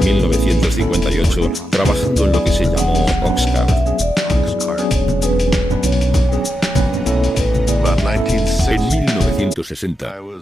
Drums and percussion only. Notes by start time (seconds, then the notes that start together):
0.01 kick, open hi-hat, cabasa
0.19 high conga, cabasa
0.32 open hi-hat, cabasa
0.50 open hi-hat, cabasa
0.63 kick, snare, open hi-hat, cabasa
0.80 low conga, cabasa
0.93 open hi-hat, cabasa
1.02 open hi-hat
1.11 open hi-hat, cabasa
1.24 kick, open hi-hat, low conga, cabasa
1.42 cabasa
1.55 cabasa
1.73 snare, open hi-hat, cabasa
1.85 kick, open hi-hat, high conga, cabasa
2.03 low conga, cabasa
2.16 open hi-hat, cabasa
2.34 open hi-hat, cabasa
2.46 kick, open hi-hat, cabasa
2.64 high conga, cabasa
2.77 open hi-hat, cabasa
2.95 open hi-hat, cabasa
3.07 kick, snare, open hi-hat, cabasa
3.25 low conga, cabasa
3.38 open hi-hat, cabasa
3.47 open hi-hat
3.56 open hi-hat, cabasa
3.68 kick, open hi-hat, low conga, cabasa
3.86 cabasa
3.99 cabasa
4.17 snare, open hi-hat, cabasa
4.30 kick, open hi-hat, high conga, cabasa
4.48 low conga, cabasa
4.60 cabasa
4.78 open hi-hat, cabasa
4.91 kick, open hi-hat, cabasa
5.08 high conga, cabasa
5.22 open hi-hat, cabasa
5.39 open hi-hat, cabasa
5.52 kick, snare, open hi-hat, cabasa
5.70 low conga, cabasa
5.83 open hi-hat, high conga, cabasa
5.92 open hi-hat
6.01 open hi-hat, cabasa
6.14 kick, open hi-hat, low conga, cabasa
6.32 cabasa
6.45 cabasa
6.62 snare, open hi-hat, cabasa
6.75 kick, open hi-hat, high conga, cabasa
6.93 low conga, cabasa
7.06 open hi-hat, cabasa
7.24 open hi-hat, cabasa
7.36 kick, open hi-hat, cabasa
7.54 high conga, cabasa
7.67 open hi-hat, cabasa
7.85 open hi-hat, cabasa
7.98 kick, snare, open hi-hat, cabasa
8.16 low conga, cabasa
8.28 open hi-hat, high conga, cabasa
8.38 open hi-hat
8.47 open hi-hat, cabasa
8.59 kick, open hi-hat, low conga, cabasa
8.77 cabasa
8.90 cabasa
9.08 snare, open hi-hat, cabasa
9.20 kick, open hi-hat, high conga, cabasa
9.38 low conga, cabasa